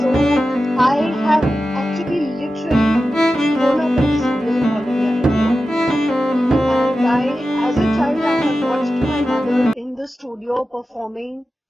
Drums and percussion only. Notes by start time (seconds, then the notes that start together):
0.14 frame drum
0.57 frame drum
0.79 frame drum
1.01 frame drum
1.42 frame drum
2.07 frame drum
2.49 frame drum
2.71 frame drum
2.92 frame drum
3.13 frame drum
3.34 frame drum
3.56 frame drum
3.98 frame drum
4.20 frame drum
4.41 frame drum
4.62 frame drum
4.82 frame drum
5.24 frame drum
5.46 frame drum
5.67 frame drum
5.88 frame drum
6.09 frame drum
6.51 frame drum
6.93 frame drum
7.14 frame drum
7.55 frame drum
7.77 frame drum
7.97 frame drum
8.18 frame drum
8.39 frame drum
8.60 frame drum
9.01 frame drum
9.22 frame drum
9.43 frame drum
9.63 frame drum